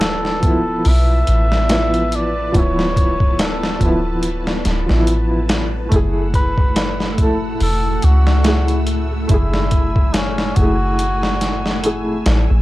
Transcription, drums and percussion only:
0.01 snare, closed hi-hat
0.25 snare
0.43 kick, closed hi-hat
0.85 open hi-hat
1.27 closed hi-hat
1.52 snare
1.69 snare, closed hi-hat
1.94 closed hi-hat
2.12 closed hi-hat
2.54 kick, closed hi-hat
2.79 snare
2.97 kick, closed hi-hat
3.20 kick
3.39 snare, closed hi-hat
3.63 snare
3.81 kick, closed hi-hat
4.23 closed hi-hat
4.47 snare
4.65 snare, closed hi-hat
4.89 snare
5.07 closed hi-hat
5.49 snare, closed hi-hat
5.92 kick, closed hi-hat
6.34 kick, closed hi-hat
6.58 kick
6.76 snare, closed hi-hat
7.00 snare
7.18 kick, closed hi-hat
7.61 open hi-hat
8.02 closed hi-hat
8.27 snare
8.44 snare, closed hi-hat
8.68 closed hi-hat
8.87 closed hi-hat
9.29 kick, closed hi-hat
9.54 snare
9.71 kick, closed hi-hat
9.96 kick
10.14 snare, closed hi-hat
10.38 snare
10.56 kick, closed hi-hat
10.99 closed hi-hat
11.23 snare
11.41 snare, closed hi-hat
11.66 snare
11.84 closed hi-hat
12.26 snare, closed hi-hat

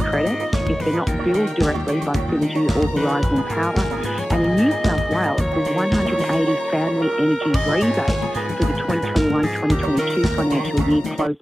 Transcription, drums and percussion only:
0.00 high conga
0.12 closed hi-hat, muted conga
0.26 closed hi-hat, high conga
0.40 closed hi-hat
0.53 kick, snare, muted conga
0.67 kick, high conga
0.80 open hi-hat, low conga
0.93 closed hi-hat
1.07 kick, closed hi-hat, muted conga
1.34 closed hi-hat
1.47 closed hi-hat
1.61 kick, snare
1.76 muted conga, high conga
1.88 closed hi-hat, high conga
2.02 closed hi-hat, low conga
2.14 kick, closed hi-hat, high conga
2.41 closed hi-hat, high conga
2.55 closed hi-hat
2.69 kick, snare, muted conga
2.82 kick, muted conga, high conga
2.96 open hi-hat, low conga
3.09 closed hi-hat
3.23 kick, closed hi-hat
3.36 closed hi-hat, muted conga
3.50 closed hi-hat
3.63 closed hi-hat
3.76 kick, snare
3.91 closed hi-hat, muted conga, high conga
4.03 closed hi-hat, high conga
4.18 closed hi-hat, low conga
4.30 kick, closed hi-hat, muted conga, high conga
4.44 muted conga
4.57 closed hi-hat, high conga
4.71 closed hi-hat
4.84 kick, snare
4.98 kick, closed hi-hat, muted conga, high conga
5.11 open hi-hat, low conga
5.24 closed hi-hat
5.38 kick, closed hi-hat
5.52 muted conga
5.65 closed hi-hat
5.78 closed hi-hat
5.92 kick, snare
6.06 closed hi-hat, high conga
6.19 open hi-hat, high conga
6.33 closed hi-hat, low conga
7.54 kick, crash, muted conga
7.67 closed hi-hat, muted conga
7.81 closed hi-hat
7.94 closed hi-hat
8.08 kick, snare, muted conga
8.22 closed hi-hat, high conga
8.35 closed hi-hat
8.49 closed hi-hat, low conga
8.62 kick, closed hi-hat, muted conga, high conga
8.75 closed hi-hat
8.89 closed hi-hat, high conga
9.02 closed hi-hat
9.16 kick, snare, muted conga
9.30 high conga
9.43 open hi-hat, low conga
9.56 closed hi-hat
9.70 kick, closed hi-hat, muted conga
9.83 closed hi-hat, muted conga
9.97 snare, closed hi-hat
10.10 closed hi-hat
10.24 kick, snare, muted conga
10.38 closed hi-hat, high conga
10.51 closed hi-hat
10.65 closed hi-hat, low conga
10.77 kick, closed hi-hat, muted conga, high conga
10.90 closed hi-hat, muted conga
11.04 closed hi-hat, high conga
11.18 closed hi-hat

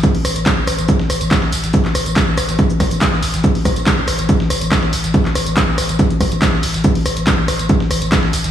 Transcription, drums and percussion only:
0.03 kick, closed hi-hat, tambourine, shaker
0.15 open hi-hat
0.25 cross-stick, open hi-hat, tambourine, shaker
0.36 closed hi-hat, tambourine
0.46 kick, snare, clap, closed hi-hat, shaker
0.67 cross-stick, open hi-hat, tambourine, shaker
0.78 closed hi-hat, tambourine
0.89 kick, closed hi-hat, tambourine, shaker
1.00 snare
1.10 cross-stick, open hi-hat, tambourine, shaker
1.21 closed hi-hat, tambourine
1.31 kick, snare, clap, closed hi-hat, tambourine, shaker
1.42 snare
1.52 open hi-hat, tambourine, shaker
1.63 snare, closed hi-hat, tambourine
1.73 kick, closed hi-hat, tambourine, shaker
1.85 snare, clap
1.95 cross-stick, open hi-hat, tambourine, shaker
2.06 closed hi-hat, tambourine
2.16 kick, snare, clap, closed hi-hat, tambourine, shaker
2.37 cross-stick, open hi-hat, tambourine, shaker
2.49 snare, closed hi-hat, tambourine
2.59 kick, closed hi-hat, tambourine, shaker
2.70 shaker
2.80 kick, cross-stick, snare, open hi-hat, tambourine
2.91 closed hi-hat, tambourine, shaker
3.01 kick, snare, clap, closed hi-hat, shaker
3.12 snare
3.22 open hi-hat, tambourine
3.34 snare, closed hi-hat, tambourine
3.44 kick, closed hi-hat, tambourine, shaker
3.55 open hi-hat
3.65 kick, cross-stick, open hi-hat, tambourine, shaker
3.76 closed hi-hat, tambourine
3.86 kick, snare, clap, closed hi-hat, tambourine, shaker
4.08 cross-stick, open hi-hat, tambourine, shaker
4.19 closed hi-hat, tambourine
4.29 kick, closed hi-hat, tambourine, shaker
4.40 snare
4.50 cross-stick, open hi-hat, tambourine, shaker
4.61 closed hi-hat, tambourine
4.72 kick, cross-stick, snare, clap, closed hi-hat, shaker
4.83 snare
4.93 open hi-hat, tambourine, shaker
5.04 snare, closed hi-hat, tambourine
5.14 kick, closed hi-hat, tambourine, shaker
5.25 snare, clap
5.35 cross-stick, open hi-hat, tambourine, shaker
5.46 closed hi-hat, tambourine
5.57 kick, snare, clap, closed hi-hat, shaker
5.78 cross-stick, open hi-hat, tambourine, shaker
5.89 closed hi-hat, tambourine
5.99 kick, closed hi-hat, tambourine, shaker
6.10 closed hi-hat
6.20 kick, cross-stick, open hi-hat, tambourine, shaker
6.32 closed hi-hat, tambourine
6.42 kick, snare, clap, closed hi-hat, tambourine, shaker
6.53 snare
6.63 open hi-hat, tambourine
6.74 snare, closed hi-hat, tambourine
6.84 kick, closed hi-hat, shaker
6.95 open hi-hat
7.06 cross-stick, open hi-hat, tambourine, shaker
7.17 closed hi-hat, tambourine
7.27 kick, snare, clap, closed hi-hat, tambourine, shaker
7.48 cross-stick, open hi-hat, tambourine, shaker
7.59 closed hi-hat, tambourine
7.69 kick, closed hi-hat, tambourine, shaker
7.80 snare
7.91 cross-stick, open hi-hat, tambourine, shaker
8.02 closed hi-hat, tambourine
8.12 kick, snare, clap, closed hi-hat, shaker
8.23 snare
8.33 open hi-hat, tambourine, shaker
8.44 snare, closed hi-hat, tambourine

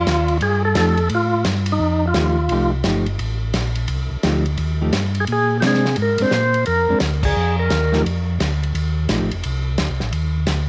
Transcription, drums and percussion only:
0.07 snare, hi-hat pedal, ride
0.28 ride
0.41 ride
0.75 snare, hi-hat pedal, ride
0.97 ride
1.10 ride
1.45 snare, hi-hat pedal, ride
1.66 ride
2.14 snare, hi-hat pedal, ride
2.49 ride
2.84 snare, hi-hat pedal, ride
3.06 ride
3.19 ride
3.54 snare, hi-hat pedal, ride
3.75 ride
3.88 ride
4.23 snare, hi-hat pedal, ride
4.46 ride
4.57 ride
4.93 snare, hi-hat pedal, ride
5.15 ride
5.27 ride
5.62 snare, hi-hat pedal, ride
5.74 snare
5.85 snare
5.96 ride
6.18 ride
6.31 snare, hi-hat pedal
6.54 ride
6.66 ride
7.00 snare, hi-hat pedal, ride
7.23 kick, crash
7.70 snare, hi-hat pedal, ride
7.93 snare
8.06 ride
8.40 snare, hi-hat pedal, ride
8.63 ride
8.75 ride
9.09 snare, hi-hat pedal, ride
9.31 ride
9.43 ride
9.78 snare, hi-hat pedal, ride
10.00 snare
10.13 ride
10.47 snare, hi-hat pedal, ride

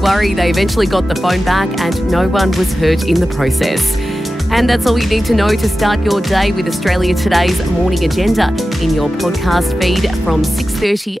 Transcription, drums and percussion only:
0.07 kick, snare, open hi-hat, shaker
0.24 shaker
0.54 open hi-hat, high conga, low conga, shaker
0.69 kick, open hi-hat, shaker
0.85 open hi-hat, low conga, shaker
0.99 high bongo
1.16 open hi-hat, high conga, shaker
1.30 kick, snare, open hi-hat, shaker
1.47 open hi-hat, shaker
1.78 open hi-hat, high conga, shaker
1.92 kick, open hi-hat, shaker
2.09 shaker
2.24 low conga
2.39 open hi-hat, shaker
2.54 kick, snare, open hi-hat, shaker
2.70 high bongo, high conga, low conga, shaker
3.01 open hi-hat, shaker
3.16 kick, open hi-hat, shaker
3.31 open hi-hat, low conga, shaker
3.47 high bongo
3.63 open hi-hat, high conga, shaker
3.78 kick, snare, open hi-hat, shaker
3.94 open hi-hat, high bongo, shaker
4.09 high conga
4.25 open hi-hat, high conga, shaker
4.40 kick, open hi-hat, shaker
4.57 shaker
4.71 high bongo, low conga
4.87 open hi-hat, shaker
5.01 kick, snare, open hi-hat, shaker
5.19 shaker
5.49 open hi-hat, high conga, low conga, shaker
5.63 kick, open hi-hat, shaker
5.80 open hi-hat, low conga, shaker
5.94 high bongo
6.11 open hi-hat, high conga, shaker
6.25 kick, snare, open hi-hat, shaker
6.42 open hi-hat, shaker
6.72 open hi-hat, high conga, shaker
6.87 kick, open hi-hat, shaker
7.04 shaker
7.18 low conga
7.34 open hi-hat, shaker
7.49 kick, snare, open hi-hat, shaker
7.64 high bongo, high conga, low conga, shaker
7.97 open hi-hat, shaker
8.11 kick, open hi-hat, shaker
8.27 open hi-hat, low conga, shaker
8.42 high bongo
8.58 open hi-hat, high conga, shaker
8.73 kick, snare, open hi-hat, shaker
8.89 open hi-hat, high bongo, shaker
9.04 high conga
9.20 open hi-hat, high conga, shaker
9.35 kick, open hi-hat, shaker
9.52 shaker
9.65 high bongo, low conga
9.82 open hi-hat, shaker
9.96 kick, snare, open hi-hat, shaker
10.14 shaker
10.44 open hi-hat, high conga, low conga, shaker
10.58 kick, open hi-hat, shaker
10.75 snare, open hi-hat, low conga, shaker

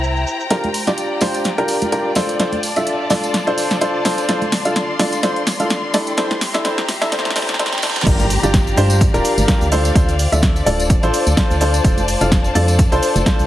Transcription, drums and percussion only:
0.04 cabasa
0.17 cabasa
0.27 cabasa
0.40 cabasa
0.50 snare, closed hi-hat, tambourine
0.64 closed hi-hat, high conga
0.74 open hi-hat, tambourine
0.87 snare, closed hi-hat, tambourine
0.98 closed hi-hat, tambourine
1.21 snare, open hi-hat, tambourine, high conga
1.34 closed hi-hat, tambourine
1.44 snare, closed hi-hat, tambourine
1.58 closed hi-hat
1.68 open hi-hat, tambourine
1.82 closed hi-hat, tambourine, high conga
1.92 closed hi-hat, tambourine
2.15 snare, open hi-hat, tambourine, high conga
2.29 closed hi-hat, tambourine
2.40 snare, closed hi-hat, tambourine
2.52 closed hi-hat, high conga
2.63 open hi-hat, tambourine
2.76 closed hi-hat, tambourine
2.87 closed hi-hat, tambourine
3.10 snare, open hi-hat, tambourine, high conga
3.24 closed hi-hat, tambourine
3.34 snare, closed hi-hat, tambourine
3.47 closed hi-hat
3.58 open hi-hat, tambourine
3.71 snare, closed hi-hat, tambourine
3.81 closed hi-hat, tambourine
4.05 snare, open hi-hat, tambourine
4.18 closed hi-hat, tambourine
4.29 snare, closed hi-hat, tambourine
4.41 closed hi-hat, high conga
4.52 snare, open hi-hat, tambourine
4.65 closed hi-hat, tambourine
4.76 snare, closed hi-hat, tambourine
4.99 snare, open hi-hat, tambourine, high conga
5.12 closed hi-hat, tambourine
5.23 snare, closed hi-hat, tambourine
5.36 closed hi-hat
5.47 snare, open hi-hat, tambourine
5.60 closed hi-hat, tambourine, high conga
5.70 snare, closed hi-hat, tambourine
5.94 snare, open hi-hat, tambourine, high conga
6.07 closed hi-hat, tambourine
6.17 snare, closed hi-hat, tambourine
6.31 snare, closed hi-hat, high conga
6.41 snare, open hi-hat, tambourine
6.54 snare, closed hi-hat, tambourine
6.65 snare, closed hi-hat, tambourine
6.78 snare
6.89 snare, open hi-hat, tambourine, high conga
7.02 snare, closed hi-hat, tambourine
7.12 snare, closed hi-hat, tambourine
7.19 snare
7.25 snare, closed hi-hat
7.30 snare
7.36 snare, open hi-hat, tambourine
7.42 snare
7.47 snare, closed hi-hat, tambourine
7.54 snare
7.59 snare, closed hi-hat, tambourine
7.66 snare
7.72 snare, closed hi-hat
7.78 snare
7.82 snare, open hi-hat, tambourine
7.90 snare
7.96 snare, closed hi-hat, tambourine
8.01 snare
8.06 kick, closed hi-hat, crash, tambourine, cabasa
8.20 closed hi-hat, tambourine, high conga, cabasa
8.30 open hi-hat, cabasa
8.43 closed hi-hat, tambourine, cabasa
8.54 kick, snare, closed hi-hat, tambourine, cabasa
8.67 tambourine, cabasa
8.76 open hi-hat, high conga, cabasa
8.90 closed hi-hat, tambourine, cabasa
9.01 kick, closed hi-hat, tambourine, cabasa
9.14 closed hi-hat, tambourine, cabasa
9.25 open hi-hat, cabasa
9.38 closed hi-hat, tambourine, high conga, cabasa
9.48 kick, snare, closed hi-hat, tambourine, cabasa
9.61 tambourine, cabasa
9.72 open hi-hat, high conga, cabasa
9.85 closed hi-hat, tambourine, cabasa
9.95 kick, closed hi-hat, tambourine, cabasa
10.08 closed hi-hat, tambourine, cabasa
10.19 open hi-hat, cabasa
10.33 closed hi-hat, tambourine, cabasa
10.42 kick, snare, closed hi-hat, tambourine, cabasa
10.56 tambourine, cabasa
10.67 open hi-hat, high conga, cabasa
10.80 closed hi-hat, tambourine, cabasa
10.90 kick, closed hi-hat, tambourine, cabasa
11.03 closed hi-hat, tambourine, cabasa
11.14 open hi-hat, cabasa
11.27 closed hi-hat, tambourine, cabasa
11.37 kick, snare, closed hi-hat, tambourine, cabasa
11.51 tambourine, cabasa
11.61 open hi-hat, cabasa
11.74 closed hi-hat, tambourine, cabasa
11.84 kick, closed hi-hat, tambourine, cabasa
11.97 closed hi-hat, tambourine, high conga, cabasa
12.08 open hi-hat, cabasa
12.21 closed hi-hat, tambourine, cabasa
12.32 kick, snare, closed hi-hat, tambourine, cabasa
12.44 tambourine, cabasa
12.55 open hi-hat, high conga, cabasa
12.68 closed hi-hat, tambourine, cabasa
12.79 kick, closed hi-hat, tambourine, cabasa
12.92 closed hi-hat, tambourine, cabasa
13.03 open hi-hat, cabasa
13.16 closed hi-hat, tambourine, high conga, cabasa
13.26 kick, snare, closed hi-hat, tambourine, cabasa
13.39 tambourine, cabasa

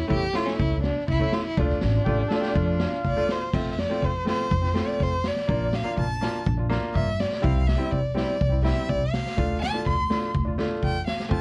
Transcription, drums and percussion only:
0.10 kick
0.35 snare
0.47 snare
0.59 kick
0.83 snare
0.96 snare
1.08 kick
1.32 snare
1.57 kick
1.69 snare
1.81 snare
2.06 kick
2.30 snare
2.43 snare
2.55 kick
2.80 snare
2.93 snare
3.04 kick, snare
3.29 snare
3.54 kick, crash
3.78 snare
4.02 kick
4.27 snare
4.51 kick
4.64 snare
4.75 snare
5.00 kick
5.24 snare
5.36 snare
5.49 kick
5.73 snare
5.97 kick
6.22 snare
6.46 kick
6.71 snare
6.95 kick
7.20 snare
7.32 snare
7.44 kick
7.69 snare
7.92 kick
8.17 snare
8.41 kick
8.65 snare
8.89 kick
9.14 snare
9.26 snare
9.38 kick
9.63 snare
9.86 kick, snare
10.11 snare
10.35 kick
10.59 snare
10.83 kick
11.07 snare
11.20 snare
11.31 kick

